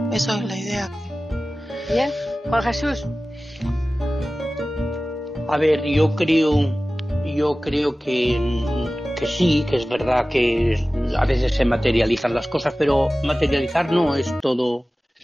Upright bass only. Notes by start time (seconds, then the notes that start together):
Already playing: G#2
0.15 C3
0.73 F2
1.30 D#2
1.88 D2
2.26 muted upright bass stroke
2.47 C2
3.04 A#1
3.62 C2
4.20 D2
4.78 D#2
5.35 F2
5.94 G#2
6.30 muted upright bass stroke
6.52 G2
7.10 F2
7.68 D2
8.25 C2
8.84 A#1
9.42 G#1
9.79 muted upright bass stroke
9.99 G1
10.58 F1
11.15 G1
11.72 G#1
12.11 muted upright bass stroke
12.31 A#1
12.89 C#2
13.46 D#2
14.04 F#2